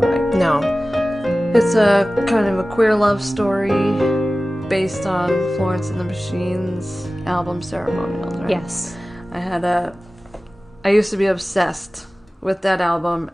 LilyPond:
<<
  \new Staff \with { instrumentName = "Felt piano" } { \time 3/4 \key bes \dorian \tempo 4 = 89 << { bes'8 des''8 ees''8 ees''8 c''8 bes'8~ | bes'8 bes'4. r4 | aes'8 c''4. des''8 c''8~ | c''2 r4 |
bes'2.~ | bes'2. | } \\ { des'4. r4. | r8 des'4. r4 | c'8 g'4. r8 g'8~ | g'2 r4 |
r2. | r2. | } >> }
  \new Staff \with { instrumentName = "Nylon-string guitar" } { \time 3/4 \key bes \dorian << { f'8 des'8 aes8 des'4 des'8 | r8 des'8 aes2 | <ees c' ees'>8 ees'4 ees'4 ees'8 | r8 ees'8 c'8 ees'4 ees'8 |
<f aes des' aes'>2.~ | <f aes des' aes'>2. | } \\ { bes,2 f4 | bes,2 c8 bes,8 | aes,2 ees4 | aes,2 ees4 |
bes,2.~ | bes,2. | } >> }
>>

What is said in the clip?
write. No. It's a kind of a queer love story based on Florence and the Machines album ceremonials, right? Yes. I had a I used to be obsessed with that album